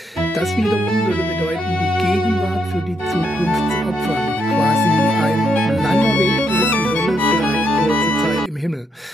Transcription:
0.15 0.24 E2 medium
0.15 0.38 E4 medium
0.15 0.24 E4 medium
0.15 0.42 E5 medium
0.39 0.66 F#2 soft
0.39 0.47 F#4 soft
0.39 0.64 F#4 soft
0.39 0.64 F#5 medium
0.64 0.89 G#2 medium
0.64 0.89 G#4 medium
0.64 0.72 G#4 medium
0.64 0.90 G#5 medium
0.87 1.13 A2 medium
0.87 1.10 A4 medium
0.87 1.12 A4 medium
0.87 1.11 A5 medium
1.10 1.58 E2 medium
1.10 1.60 E4 soft
1.10 1.60 E4 medium
1.10 1.58 E5 medium
1.58 2.74 F#2 medium
1.58 2.76 F#4 medium
1.58 2.77 F#4 medium
1.58 2.74 F#5 medium
3.00 4.35 D2 medium
3.00 3.14 F#4 soft
3.00 3.13 A4 soft
3.00 3.25 F#5 medium
3.12 3.25 D4 soft
3.12 3.24 F#4 soft
3.23 3.37 F#4 soft
3.23 3.36 A4 soft
3.23 3.48 G#5 medium
3.35 3.46 D4 soft
3.35 3.45 F#4 soft
3.46 3.60 F#4 soft
3.46 3.59 A4 soft
3.46 3.69 A5 medium
3.57 3.72 D4 soft
3.57 3.71 F#4 soft
3.69 3.84 F#4 soft
3.69 3.84 A4 soft
3.69 3.77 B5 medium
3.82 3.93 D4 soft
3.82 3.92 F#4 soft
3.93 4.06 F#4 soft
3.93 4.06 A4 soft
3.93 4.41 F#5 medium
4.05 4.17 D4 soft
4.05 4.18 F#4 soft
4.16 4.29 F#4 soft
4.16 4.29 A4 soft
4.28 4.38 D4 soft
4.28 4.39 F#4 soft
4.39 5.81 A2 medium
4.39 4.52 E4 medium
4.39 4.52 A4 soft
4.39 5.55 A5 medium
4.51 4.64 C#4 soft
4.51 4.65 C#5 soft
4.62 4.76 E4 soft
4.62 4.76 A4 soft
4.74 4.85 C#4 soft
4.74 4.86 C#5 soft
4.86 4.99 E4 soft
4.86 5.00 A4 soft
4.98 5.11 C#4 soft
4.98 5.11 C#5 soft
5.09 5.22 E4 medium
5.09 5.23 A4 soft
5.20 5.32 C#4 soft
5.20 5.33 C#5 soft
5.32 5.46 E4 medium
5.32 5.47 A4 soft
5.44 5.57 C#4 soft
5.44 5.58 C#5 soft
5.56 5.69 E4 medium
5.56 5.70 A4 medium
5.56 5.64 G#5 medium
5.67 5.78 C#4 soft
5.67 5.79 C#5 medium
5.79 6.49 C#2 medium
5.79 5.92 E4 soft
5.79 5.94 A4 medium
5.79 6.03 A5 medium
5.91 6.04 C#4 soft
5.91 6.05 C#5 soft
6.02 6.15 E4 soft
6.02 6.17 A4 soft
6.02 6.49 C#6 medium
6.14 6.26 C#4 soft
6.14 6.27 C#5 soft
6.26 6.40 E4 medium
6.26 6.40 A4 soft
6.38 6.49 C#4 soft
6.38 6.49 C#5 soft
6.49 8.46 D2 medium
6.49 6.63 A3 soft
6.49 6.63 A4 medium
6.49 6.74 E6 loud
6.61 6.74 B3 medium
6.61 6.75 B4 medium
6.72 6.86 A3 medium
6.72 6.86 A4 medium
6.72 6.95 D6 medium
6.84 6.95 B3 medium
6.84 6.96 B4 soft
6.95 7.09 A3 medium
6.95 7.10 A4 soft
6.95 7.03 C#6 medium
7.07 7.19 B3 soft
7.07 7.19 B4 medium
7.19 7.33 D4 medium
7.19 7.33 G#4 medium
7.19 7.42 B5 medium
7.31 7.44 E4 medium
7.31 7.45 B4 medium
7.42 7.56 D4 medium
7.42 7.55 G#4 medium
7.42 7.68 G#5 medium
7.54 7.65 E4 medium
7.54 7.66 B4 soft
7.66 7.79 D4 medium
7.66 7.79 G#4 medium
7.66 7.89 A5 medium
7.77 7.90 E4 medium
7.77 7.91 B4 soft
7.89 8.03 D4 medium
7.89 8.03 G#4 medium
7.89 8.36 B5 medium
8.01 8.12 E4 medium
8.01 8.13 B4 soft
8.13 8.26 D4 medium
8.13 8.27 G#4 medium
8.24 8.37 E4 soft
8.24 8.39 B4 medium
8.36 8.46 D4 medium
8.36 8.46 G#4 medium

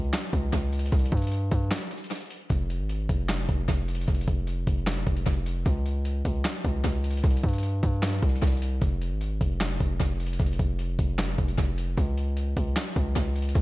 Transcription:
0.00 0.13 C#2 loud
0.13 snare loud
0.13 clap medium
0.13 closed hi-hat medium
0.33 0.52 C#2 loud
0.33 kick medium
0.33 closed hi-hat medium
0.53 0.91 C#2 loud
0.53 kick loud
0.53 closed hi-hat medium
0.73 closed hi-hat medium
0.79 closed hi-hat medium
0.86 closed hi-hat medium
0.92 1.11 C2 loud
0.92 kick loud
0.92 closed hi-hat medium
0.99 closed hi-hat medium
1.05 closed hi-hat medium
1.12 1.50 G2 loud
1.12 kick medium
1.12 closed hi-hat soft
1.17 closed hi-hat soft
1.22 closed hi-hat medium
1.27 closed hi-hat medium
1.32 closed hi-hat medium
1.51 1.70 G2 loud
1.51 kick loud
1.51 closed hi-hat medium
1.71 snare loud
1.71 clap medium
1.71 closed hi-hat medium
1.81 closed hi-hat medium
1.91 closed hi-hat medium
1.98 closed hi-hat medium
2.04 closed hi-hat medium
2.11 closed hi-hat medium
2.16 closed hi-hat medium
2.21 closed hi-hat medium
2.25 closed hi-hat soft
2.30 closed hi-hat medium
2.50 2.81 F1 loud
2.50 kick loud
2.50 closed hi-hat medium
2.70 closed hi-hat medium
2.80 3.08 G#1 loud
2.89 closed hi-hat medium
3.09 3.47 F1 loud
3.09 kick loud
3.09 closed hi-hat medium
3.29 snare loud
3.29 clap medium
3.29 closed hi-hat medium
3.49 3.68 F1 loud
3.49 kick medium
3.49 closed hi-hat medium
3.68 4.06 F1 loud
3.68 kick loud
3.68 closed hi-hat medium
3.88 closed hi-hat medium
3.95 closed hi-hat medium
4.01 closed hi-hat medium
4.08 4.27 F1 loud
4.08 kick loud
4.08 closed hi-hat medium
4.15 closed hi-hat medium
4.21 closed hi-hat medium
4.28 4.66 F1 loud
4.28 kick loud
4.28 closed hi-hat medium
4.47 closed hi-hat medium
4.67 5.05 F1 loud
4.67 kick loud
4.67 closed hi-hat medium
4.87 snare loud
4.87 clap medium
4.87 closed hi-hat medium
5.07 5.26 F1 loud
5.07 kick medium
5.07 closed hi-hat medium
5.17 closed hi-hat medium
5.26 5.64 F1 loud
5.26 kick loud
5.26 closed hi-hat medium
5.46 closed hi-hat medium
5.66 6.23 C#2 loud
5.66 kick loud
5.66 closed hi-hat medium
5.86 closed hi-hat medium
6.05 closed hi-hat medium
6.25 6.44 C#2 loud
6.25 kick loud
6.25 closed hi-hat medium
6.45 snare loud
6.45 clap medium
6.45 closed hi-hat medium
6.65 6.84 C#2 loud
6.65 kick medium
6.65 closed hi-hat medium
6.84 7.22 C#2 loud
6.84 kick loud
6.84 closed hi-hat medium
7.04 closed hi-hat medium
7.11 closed hi-hat medium
7.17 closed hi-hat medium
7.24 7.43 C2 loud
7.24 kick loud
7.24 closed hi-hat medium
7.30 closed hi-hat medium
7.37 closed hi-hat medium
7.43 7.81 G2 loud
7.43 kick medium
7.43 closed hi-hat soft
7.48 closed hi-hat soft
7.53 closed hi-hat medium
7.58 closed hi-hat medium
7.63 closed hi-hat medium
7.83 8.21 G2 loud
7.83 kick medium
7.83 closed hi-hat medium
8.03 snare loud
8.03 clap medium
8.03 closed hi-hat medium
8.13 closed hi-hat medium
8.22 8.41 C2 loud
8.22 kick medium
8.22 closed hi-hat medium
8.29 closed hi-hat medium
8.36 closed hi-hat medium
8.42 8.80 C2 loud
8.42 kick loud
8.42 closed hi-hat medium
8.47 closed hi-hat medium
8.52 closed hi-hat medium
8.57 closed hi-hat soft
8.62 closed hi-hat medium
8.82 9.13 F1 loud
8.82 kick loud
8.82 closed hi-hat medium
9.02 closed hi-hat medium
9.11 9.39 G#1 loud
9.21 closed hi-hat medium
9.41 9.79 F1 loud
9.41 kick loud
9.41 closed hi-hat medium
9.61 snare loud
9.61 clap medium
9.61 closed hi-hat medium
9.80 9.99 F1 loud
9.80 kick medium
9.80 closed hi-hat medium
10.00 10.38 F1 loud
10.00 kick loud
10.00 closed hi-hat medium
10.20 closed hi-hat medium
10.26 closed hi-hat medium
10.33 closed hi-hat medium
10.40 10.59 F1 loud
10.40 kick loud
10.40 closed hi-hat medium
10.46 closed hi-hat medium
10.53 closed hi-hat medium
10.59 10.97 F1 loud
10.59 kick medium
10.59 closed hi-hat medium
10.79 closed hi-hat medium
10.99 11.37 F1 loud
10.99 kick loud
10.99 closed hi-hat medium
11.19 snare loud
11.19 clap medium
11.19 closed hi-hat medium
11.38 11.57 F1 loud
11.38 kick medium
11.38 closed hi-hat medium
11.48 closed hi-hat medium
11.58 11.96 F1 loud
11.58 kick loud
11.58 closed hi-hat medium
11.78 closed hi-hat medium
11.98 12.54 C#2 loud
11.98 kick loud
11.98 closed hi-hat medium
12.17 closed hi-hat medium
12.37 closed hi-hat medium
12.57 12.76 C#2 loud
12.57 kick loud
12.57 closed hi-hat medium
12.76 snare loud
12.76 clap medium
12.76 closed hi-hat medium
12.96 13.15 C#2 loud
12.96 kick loud
12.96 closed hi-hat medium
13.16 13.54 C#2 loud
13.16 kick loud
13.16 closed hi-hat medium
13.36 closed hi-hat medium
13.42 closed hi-hat medium
13.49 closed hi-hat medium
13.55 13.62 C2 loud
13.55 kick loud
13.55 closed hi-hat medium

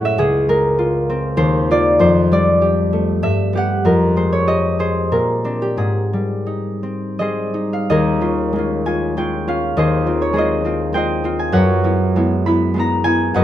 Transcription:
0.00 0.21 A2 medium
0.00 0.48 G#3 soft
0.00 1.41 C#4 medium
0.00 0.21 E4 medium
0.00 0.17 G#4 soft
0.00 1.42 C#5 medium
0.00 0.35 F#5 medium
0.05 0.21 E5 medium
0.18 1.41 C#2 medium
0.18 1.41 G#4 medium
0.49 1.41 G#3 soft
0.49 2.03 A#4 medium
0.79 1.69 F4 medium
1.10 1.41 C4 soft
1.37 2.01 D#2 medium
1.37 1.89 C5 medium
1.71 2.03 A#3 soft
1.71 3.24 F4 medium
1.71 2.03 D5 medium
1.99 3.23 F2 medium
1.99 3.23 C5 medium
2.32 5.14 G3 soft
2.32 3.87 D5 medium
2.62 3.54 G4 soft
2.93 3.86 A3 soft
3.23 3.86 G2 medium
3.23 3.74 E5 medium
3.53 3.87 B3 soft
3.53 4.46 G4 soft
3.57 3.87 F#5 medium
3.85 5.14 F2 medium
3.85 4.38 A#4 medium
4.16 8.06 G#3 soft
4.16 4.78 C5 medium
4.33 4.59 C#5 medium
4.47 5.13 G4 soft
4.47 5.13 D#5 medium
4.79 5.76 G#4 soft
4.79 7.20 C5 medium
5.12 5.80 A#2 soft
5.12 5.80 A#4 medium
5.44 6.82 C4 soft
5.44 5.80 D4 soft
5.62 5.90 G4 medium
5.77 7.91 G#2 soft
5.77 7.20 G#4 soft
6.13 7.18 G3 soft
6.46 7.53 D#4 soft
6.83 7.91 C4 soft
7.19 7.90 G3 soft
7.19 7.90 G#4 soft
7.19 7.91 C5 soft
7.19 7.88 D#5 medium
7.54 11.44 D#4 soft
7.73 8.00 F5 soft
7.90 9.76 D#2 medium
7.90 9.78 G#4 soft
7.90 9.80 A#4 soft
7.90 9.76 D#5 medium
8.21 8.54 C#4 soft
8.21 8.54 F4 soft
8.53 9.16 G#3 soft
8.53 8.84 C#4 soft
8.58 8.85 F4 soft
8.86 9.16 C#4 soft
8.86 9.17 F4 soft
8.86 11.38 G#5 medium
9.17 10.32 G#3 soft
9.17 9.47 C#4 soft
9.17 9.47 F4 soft
9.17 9.68 G5 medium
9.48 9.79 C#4 soft
9.48 10.05 F4 soft
9.48 11.58 F5 medium
9.77 11.57 D#2 medium
9.77 10.33 G#4 soft
9.77 10.35 C5 soft
9.77 10.35 D#5 medium
10.06 10.34 C4 soft
10.06 10.35 F4 soft
10.22 10.46 C#5 medium
10.33 10.93 G#3 soft
10.33 10.63 C4 soft
10.33 13.44 G#4 medium
10.33 10.94 C5 soft
10.38 10.64 F4 soft
10.38 10.94 D#5 medium
10.64 10.92 C4 soft
10.64 10.94 F4 soft
10.93 12.15 G#3 soft
10.93 11.23 C4 soft
10.93 11.23 F4 soft
10.93 11.57 C5 medium
10.93 11.70 G5 medium
10.97 11.57 D#5 medium
11.24 11.57 C4 soft
11.24 11.57 F4 soft
11.39 13.03 G#5 medium
11.52 13.35 F#2 medium
11.52 13.34 B4 medium
11.52 13.38 C#5 medium
11.52 13.33 F#5 medium
11.84 12.15 B3 soft
11.84 12.16 E4 soft
12.16 12.74 G#3 soft
12.16 12.45 B3 soft
12.16 12.46 E4 soft
12.46 12.76 B3 soft
12.46 12.76 E4 soft
12.46 13.44 B5 medium
12.74 13.44 G#3 soft
12.74 13.04 B3 soft
12.74 13.04 E4 soft
12.79 13.26 A#5 medium
13.04 13.44 B3 soft
13.04 13.37 E4 medium
13.04 13.44 G#5 medium
13.34 13.44 F#2 medium
13.34 13.44 B4 medium
13.34 13.44 D#5 medium
13.34 13.44 F#5 medium

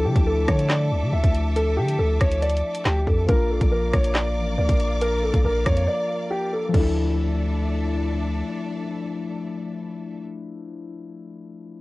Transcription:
0.00 3.23 F3 medium
0.00 3.24 A3 medium
0.00 3.25 D4 medium
0.00 3.26 E4 medium
0.00 3.25 A4 medium
0.00 3.25 E5 medium
0.00 3.25 A5 medium
0.00 3.25 D6 medium
0.05 0.15 D3 loud
0.05 0.25 G4 medium
0.16 0.47 D2 loud
0.16 kick medium
0.16 closed hi-hat medium
0.27 0.46 A4 medium
0.48 0.93 D3 loud
0.48 0.68 C#5 medium
0.48 kick medium
0.48 cross-stick loud
0.48 closed hi-hat medium
0.59 closed hi-hat medium
0.70 1.11 D5 medium
0.70 snare loud
0.70 clap loud
0.91 1.04 C#2 loud
1.02 1.12 D3 loud
1.13 1.23 D2 loud
1.13 1.53 E5 medium
1.24 1.79 D2 loud
1.24 kick medium
1.24 closed hi-hat medium
1.34 closed hi-hat medium
1.56 1.76 A4 loud
1.56 closed hi-hat medium
1.77 1.98 D3 loud
1.77 1.97 G4 medium
1.88 closed hi-hat medium
1.99 2.20 D2 loud
1.99 2.19 A4 medium
2.21 2.62 D2 loud
2.21 2.40 C#5 medium
2.21 kick medium
2.21 cross-stick loud
2.21 closed hi-hat medium
2.32 closed hi-hat medium
2.42 2.83 D5 medium
2.42 closed hi-hat medium
2.50 closed hi-hat medium
2.57 closed hi-hat medium
2.75 closed hi-hat medium
2.85 3.06 D2 loud
2.85 3.05 G4 medium
2.85 snare loud
2.85 clap loud
3.07 3.28 F2 loud
3.07 3.27 A4 medium
3.07 kick loud
3.07 open hi-hat medium
3.26 3.60 A#1 loud
3.26 6.68 F3 medium
3.26 6.70 A#3 medium
3.26 6.70 D4 medium
3.26 6.71 A#4 medium
3.26 3.48 A#4 loud
3.26 6.71 D5 medium
3.26 6.71 F5 medium
3.26 6.71 D6 loud
3.26 kick loud
3.26 closed hi-hat medium
3.31 6.71 F4 medium
3.50 3.70 A4 medium
3.61 3.92 A#1 loud
3.61 kick medium
3.61 closed hi-hat medium
3.72 3.91 A#4 medium
3.93 4.38 A#1 loud
3.93 4.13 C#5 medium
3.93 kick loud
3.93 cross-stick loud
3.93 closed hi-hat medium
4.04 closed hi-hat medium
4.15 4.55 D5 medium
4.15 snare loud
4.15 clap loud
4.37 4.57 A1 loud
4.58 4.68 D2 loud
4.58 4.99 D5 medium
4.69 5.31 A#1 loud
4.69 kick medium
4.69 closed hi-hat medium
4.80 closed hi-hat medium
5.01 5.21 A#4 loud
5.01 closed hi-hat medium
5.23 5.43 A4 medium
5.34 5.44 A#1 loud
5.34 kick medium
5.34 closed hi-hat medium
5.45 5.65 A#1 loud
5.45 5.64 A#4 medium
5.66 5.88 F2 loud
5.66 5.86 C#5 medium
5.66 kick loud
5.66 cross-stick loud
5.66 closed hi-hat medium
5.77 closed hi-hat medium
5.88 6.28 D5 medium
6.30 6.50 G4 medium
6.53 6.72 A4 medium
6.69 10.17 F3 medium
6.69 10.20 A3 medium
6.74 8.43 D2 loud
6.74 10.22 D4 medium
6.74 10.24 D4 medium
6.74 7.99 A4 medium
6.74 10.22 A4 medium
6.74 10.22 D5 medium
6.74 10.22 E5 medium
6.74 kick loud
6.74 crash medium
6.79 10.27 E4 loud

